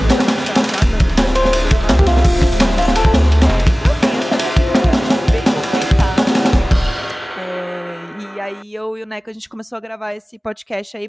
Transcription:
0.00 0.10 A1 loud
0.00 0.36 A3 loud
0.00 0.36 C4 medium
0.00 0.36 G4 medium
0.00 0.36 B4 loud
0.09 snare loud
0.09 closed hi-hat medium
0.09 ride medium
0.20 snare loud
0.20 ride medium
0.28 snare loud
0.28 closed hi-hat medium
0.28 ride medium
0.38 snare soft
0.38 snare medium
0.46 closed hi-hat medium
0.46 ride medium
0.55 snare loud
0.55 ride medium
0.63 snare medium
0.63 closed hi-hat medium
0.69 snare medium
0.69 closed hi-hat medium
0.74 snare medium
0.74 closed hi-hat medium
0.74 ride medium
0.78 snare medium
0.78 closed hi-hat medium
0.78 ride medium
0.82 1.90 D1 medium
0.82 kick loud
0.82 closed hi-hat medium
1.00 kick medium
1.00 closed hi-hat medium
1.00 ride medium
1.09 2.23 D4 medium
1.09 2.23 F4 medium
1.09 2.23 C5 medium
1.09 2.23 E5 medium
1.09 snare medium
1.17 snare loud
1.17 closed hi-hat medium
1.17 ride medium
1.27 snare medium
1.27 closed hi-hat soft
1.35 1.57 C5 medium
1.35 closed hi-hat medium
1.35 ride medium
1.45 snare soft
1.53 closed hi-hat medium
1.53 ride loud
1.71 kick medium
1.71 closed hi-hat medium
1.71 ride medium
1.81 snare soft
1.89 2.05 D2 medium
1.89 snare loud
1.89 closed hi-hat medium
1.89 ride medium
1.99 2.05 G4 medium
1.99 kick loud
1.99 snare soft
2.06 2.23 C2 medium
2.06 2.57 F4 loud
2.06 snare soft
2.06 closed hi-hat medium
2.06 ride medium
2.17 snare soft
2.25 3.13 D1 loud
2.25 kick loud
2.25 closed hi-hat medium
2.25 open hi-hat medium
2.35 snare soft
2.42 kick medium
2.42 closed hi-hat medium
2.42 ride medium
2.52 3.22 D4 loud
2.52 3.22 F4 medium
2.52 3.22 C5 medium
2.52 3.22 E5 loud
2.52 snare soft
2.52 ride soft
2.60 snare loud
2.60 closed hi-hat medium
2.60 ride loud
2.70 snare medium
2.78 2.85 F4 medium
2.78 closed hi-hat medium
2.78 ride medium
2.88 2.93 F4 medium
2.88 snare medium
2.96 3.03 A4 medium
2.96 closed hi-hat medium
2.96 ride medium
3.05 3.11 A4 medium
3.05 kick loud
3.14 3.48 D2 medium
3.14 snare loud
3.14 closed hi-hat medium
3.14 ride medium
3.23 snare soft
3.23 snare medium
3.32 closed hi-hat medium
3.32 ride medium
3.42 snare loud
3.42 ride medium
3.49 3.66 F1 loud
3.49 snare medium
3.49 snare loud
3.49 closed hi-hat medium
3.60 ride medium
3.67 kick loud
3.67 closed hi-hat medium
3.67 ride medium
3.85 kick medium
3.85 closed hi-hat medium
3.85 ride medium
3.95 5.08 D4 medium
3.95 5.08 F4 medium
3.95 5.08 C5 medium
3.95 5.08 E5 loud
3.95 snare medium
4.03 snare loud
4.03 closed hi-hat medium
4.03 ride medium
4.13 snare medium
4.13 closed hi-hat soft
4.21 closed hi-hat medium
4.21 ride medium
4.31 snare soft
4.39 closed hi-hat medium
4.39 ride loud
4.56 kick medium
4.56 closed hi-hat medium
4.56 ride medium
4.67 snare soft
4.75 snare loud
4.75 closed hi-hat medium
4.75 ride medium
4.84 kick medium
4.84 snare soft
4.93 snare loud
4.93 closed hi-hat medium
4.93 ride medium
5.02 snare soft
5.10 snare loud
5.10 closed hi-hat medium
5.10 ride medium
5.20 snare soft
5.28 kick medium
5.28 closed hi-hat medium
5.28 ride medium
5.38 6.08 E4 loud
5.38 6.08 G4 medium
5.38 6.08 D5 loud
5.38 6.08 F#5 loud
5.38 snare soft
5.38 ride soft
5.46 snare loud
5.46 ride medium
5.57 snare soft
5.63 snare loud
5.63 ride medium
5.73 snare medium
5.81 ride medium
5.91 kick medium
5.99 kick loud
5.99 ride medium
6.17 snare loud
6.17 ride medium
6.27 snare loud
6.27 ride medium
6.35 snare loud
6.35 ride medium
6.45 snare loud
6.45 ride medium
6.53 6.64 D1 loud
6.53 kick loud
6.53 snare medium
6.71 6.88 D1 loud
6.71 kick loud
6.71 crash medium

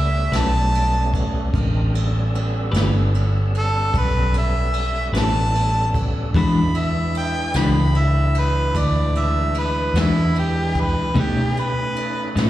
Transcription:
0.00 0.30 C#2 medium
0.00 1.50 G3 medium
0.00 1.49 A3 medium
0.00 1.49 B3 medium
0.00 1.50 C#4 medium
0.00 0.39 E5 medium
0.32 1.49 B1 medium
0.32 0.58 A3 medium
0.32 0.58 C#4 medium
0.32 0.57 G4 medium
0.32 0.57 B4 medium
0.32 snare loud
0.32 ride medium
0.38 1.13 A5 medium
0.75 ride medium
1.14 kick medium
1.14 ride medium
1.53 2.70 A1 medium
1.53 1.93 G#3 medium
1.53 1.93 C4 medium
1.53 1.93 D4 medium
1.53 1.93 A#4 medium
1.53 kick loud
1.53 ride medium
1.93 6.30 G3 medium
1.93 6.30 B3 medium
1.93 6.30 C#4 medium
1.93 6.30 A4 medium
1.93 ride medium
2.35 ride medium
2.72 3.90 G1 medium
2.72 2.97 A3 medium
2.72 2.97 C#4 medium
2.72 2.97 G4 medium
2.72 2.96 B4 medium
2.72 ride medium
2.76 snare loud
3.14 ride medium
3.54 ride medium
3.59 3.95 A4 medium
3.94 5.10 B1 medium
3.94 kick medium
3.94 ride medium
3.98 4.35 B4 medium
4.34 ride medium
4.38 5.14 E5 medium
4.73 ride medium
5.13 6.30 A1 medium
5.13 5.38 A3 medium
5.13 5.38 C#4 medium
5.13 5.38 G4 medium
5.13 5.38 B4 medium
5.13 snare loud
5.13 ride medium
5.19 5.94 A5 loud
5.55 ride medium
5.94 kick medium
5.94 ride medium
6.33 7.51 E2 medium
6.33 11.11 E3 medium
6.33 6.59 E3 medium
6.33 11.11 G#3 medium
6.33 6.59 G#3 medium
6.33 11.11 D4 medium
6.33 6.59 D4 medium
6.33 11.11 E4 medium
6.33 kick loud
6.33 ride medium
6.37 6.60 F#4 medium
6.37 6.79 B5 medium
6.74 7.15 E5 medium
6.74 ride medium
7.15 7.59 G5 medium
7.15 ride medium
7.54 8.71 C#2 medium
7.54 7.80 E3 medium
7.54 7.79 G#3 medium
7.54 7.79 D4 medium
7.54 7.79 F#4 medium
7.54 8.00 B5 medium
7.54 snare loud
7.54 ride medium
7.95 ride medium
7.99 8.35 E5 medium
8.34 ride medium
8.39 8.80 B4 medium
8.75 9.91 D2 medium
8.75 9.20 D5 medium
8.75 kick medium
8.75 ride medium
9.15 9.55 E5 medium
9.15 ride medium
9.54 ride medium
9.59 9.96 B4 medium
9.94 11.11 E2 medium
9.94 10.20 E3 medium
9.94 10.20 G#3 medium
9.94 10.20 D4 medium
9.94 10.20 F#4 medium
9.94 snare loud
9.94 ride medium
10.00 10.37 E4 medium
10.35 10.82 G4 medium
10.35 ride medium
10.75 kick medium
10.75 ride medium
10.81 11.17 B4 medium
11.14 11.39 B2 medium
11.14 12.32 B2 medium
11.14 11.39 A3 medium
11.14 12.49 A3 medium
11.14 12.49 C#4 medium
11.14 11.40 C#4 medium
11.14 11.40 D#4 medium
11.14 12.49 D#4 medium
11.14 12.49 B4 medium
11.14 kick loud
11.14 ride medium
11.20 11.56 G4 medium
11.57 12.35 B4 medium
11.57 ride medium
11.96 ride medium
12.35 12.49 A2 medium
12.35 12.49 B2 medium
12.35 12.49 A3 medium
12.35 12.49 C#4 medium
12.35 12.49 D#4 medium
12.35 snare loud
12.35 ride medium

